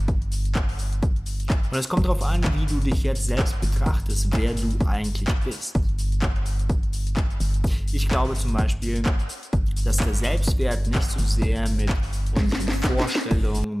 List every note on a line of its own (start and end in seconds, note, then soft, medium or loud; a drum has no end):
0.00 1.71 G1 medium
0.08 kick loud
0.08 closed hi-hat medium
0.08 shaker soft
0.22 closed hi-hat soft
0.32 open hi-hat loud
0.32 shaker medium
0.45 closed hi-hat medium
0.45 shaker soft
0.55 kick loud
0.55 clap loud
0.55 closed hi-hat medium
0.55 shaker soft
0.69 open hi-hat medium
0.79 open hi-hat loud
0.79 shaker medium
0.93 closed hi-hat medium
0.93 shaker soft
1.03 kick loud
1.03 closed hi-hat medium
1.03 shaker soft
1.16 closed hi-hat soft
1.26 open hi-hat loud
1.26 shaker medium
1.40 closed hi-hat medium
1.40 shaker soft
1.50 kick loud
1.50 clap loud
1.50 closed hi-hat medium
1.50 shaker soft
1.63 closed hi-hat soft
1.63 shaker soft
1.73 open hi-hat loud
1.73 shaker medium
1.87 closed hi-hat soft
1.87 shaker soft
1.97 3.60 G1 medium
1.97 kick loud
1.97 closed hi-hat medium
1.97 shaker soft
2.11 closed hi-hat soft
2.21 open hi-hat loud
2.21 shaker medium
2.34 closed hi-hat soft
2.34 shaker soft
2.44 kick loud
2.44 clap loud
2.44 closed hi-hat medium
2.44 shaker soft
2.58 closed hi-hat soft
2.68 open hi-hat loud
2.68 shaker medium
2.82 closed hi-hat medium
2.82 shaker soft
2.92 kick loud
2.92 closed hi-hat medium
2.92 shaker soft
3.05 closed hi-hat soft
3.15 open hi-hat loud
3.15 shaker medium
3.29 closed hi-hat medium
3.29 shaker soft
3.39 kick loud
3.39 clap loud
3.39 closed hi-hat medium
3.39 shaker soft
3.52 closed hi-hat soft
3.52 shaker soft
3.62 5.49 G1 medium
3.62 open hi-hat loud
3.62 shaker medium
3.76 closed hi-hat soft
3.76 shaker soft
3.86 kick loud
3.86 closed hi-hat medium
3.86 shaker soft
4.00 closed hi-hat soft
4.00 shaker soft
4.10 open hi-hat loud
4.10 shaker medium
4.23 closed hi-hat soft
4.23 shaker soft
4.33 kick loud
4.33 clap loud
4.33 closed hi-hat soft
4.33 shaker soft
4.47 open hi-hat medium
4.47 shaker soft
4.57 open hi-hat loud
4.57 shaker medium
4.71 closed hi-hat medium
4.71 shaker soft
4.80 kick loud
4.80 closed hi-hat medium
4.80 shaker soft
4.94 closed hi-hat soft
5.04 open hi-hat loud
5.04 shaker medium
5.18 closed hi-hat medium
5.18 shaker soft
5.28 kick loud
5.28 clap loud
5.28 closed hi-hat medium
5.28 shaker soft
5.41 closed hi-hat soft
5.41 shaker soft
5.51 open hi-hat loud
5.51 shaker medium
5.65 closed hi-hat soft
5.65 shaker soft
5.75 7.38 G1 medium
5.75 kick loud
5.75 closed hi-hat medium
5.75 shaker soft
5.89 closed hi-hat soft
5.99 open hi-hat loud
5.99 shaker medium
6.12 closed hi-hat soft
6.12 shaker soft
6.22 kick loud
6.22 clap loud
6.22 closed hi-hat soft
6.22 shaker soft
6.36 closed hi-hat soft
6.46 open hi-hat loud
6.46 shaker medium
6.59 closed hi-hat medium
6.59 shaker soft
6.69 kick loud
6.69 closed hi-hat medium
6.69 shaker soft
6.83 closed hi-hat soft
6.93 open hi-hat loud
6.93 shaker medium
7.07 closed hi-hat medium
7.07 shaker soft
7.17 kick loud
7.17 clap loud
7.17 closed hi-hat medium
7.17 shaker soft
7.30 closed hi-hat soft
7.30 shaker soft
7.40 9.27 G1 medium
7.40 open hi-hat loud
7.40 shaker medium
7.54 closed hi-hat soft
7.54 shaker soft
7.64 kick loud
7.64 closed hi-hat medium
7.64 shaker soft
7.78 closed hi-hat soft
7.88 open hi-hat loud
7.88 shaker medium
8.01 closed hi-hat medium
8.01 shaker soft
8.11 kick loud
8.11 clap loud
8.11 closed hi-hat medium
8.11 shaker soft
8.25 open hi-hat medium
8.35 open hi-hat medium
8.35 shaker medium
8.48 closed hi-hat soft
8.48 shaker soft
8.58 kick loud
8.58 closed hi-hat medium
8.58 shaker soft
8.72 closed hi-hat soft
8.82 open hi-hat loud
8.82 shaker medium
8.96 closed hi-hat medium
8.96 shaker soft
9.06 kick loud
9.06 clap loud
9.06 closed hi-hat medium
9.06 shaker medium
9.19 closed hi-hat soft
9.19 shaker soft
9.29 open hi-hat loud
9.29 shaker medium
9.43 closed hi-hat soft
9.43 shaker soft
9.53 11.16 G1 loud
9.53 kick loud
9.53 closed hi-hat medium
9.53 shaker soft
9.67 closed hi-hat soft
9.76 open hi-hat loud
9.76 shaker medium
9.90 closed hi-hat medium
9.90 shaker soft
10.00 kick loud
10.00 clap loud
10.00 closed hi-hat medium
10.00 shaker soft
10.14 closed hi-hat soft
10.24 open hi-hat loud
10.24 shaker medium
10.37 closed hi-hat medium
10.37 shaker soft
10.47 kick loud
10.47 closed hi-hat medium
10.47 shaker soft
10.61 closed hi-hat soft
10.71 open hi-hat loud
10.71 shaker medium
10.85 closed hi-hat medium
10.85 shaker soft
10.95 kick loud
10.95 clap loud
10.95 closed hi-hat medium
10.95 shaker medium
11.08 closed hi-hat soft
11.08 shaker soft
11.18 13.05 G1 medium
11.18 open hi-hat loud
11.18 shaker medium
11.32 closed hi-hat medium
11.32 shaker soft
11.42 kick loud
11.42 closed hi-hat medium
11.42 shaker soft
11.56 closed hi-hat soft
11.56 shaker soft
11.66 open hi-hat loud
11.66 shaker medium
11.79 closed hi-hat medium
11.79 shaker soft
11.89 kick loud
11.89 clap loud
11.89 closed hi-hat medium
11.89 shaker soft
12.03 open hi-hat medium
12.03 shaker soft
12.13 open hi-hat loud
12.13 shaker medium
12.26 closed hi-hat medium
12.26 shaker soft
12.36 kick loud
12.36 snare medium
12.36 closed hi-hat medium
12.36 shaker soft
12.50 snare medium
12.50 closed hi-hat soft
12.50 shaker soft
12.60 open hi-hat loud
12.60 shaker medium
12.68 snare medium
12.74 closed hi-hat medium
12.74 shaker soft
12.84 kick loud
12.84 snare loud
12.84 clap loud
12.84 closed hi-hat medium
12.84 shaker soft
12.97 snare medium
12.97 closed hi-hat soft
12.97 shaker soft
13.07 open hi-hat loud
13.07 shaker medium
13.15 snare loud
13.21 closed hi-hat medium
13.21 shaker soft
13.31 13.64 G1 medium
13.31 kick loud
13.31 closed hi-hat medium
13.31 crash medium
13.31 shaker soft
13.45 closed hi-hat soft
13.55 open hi-hat loud
13.55 shaker medium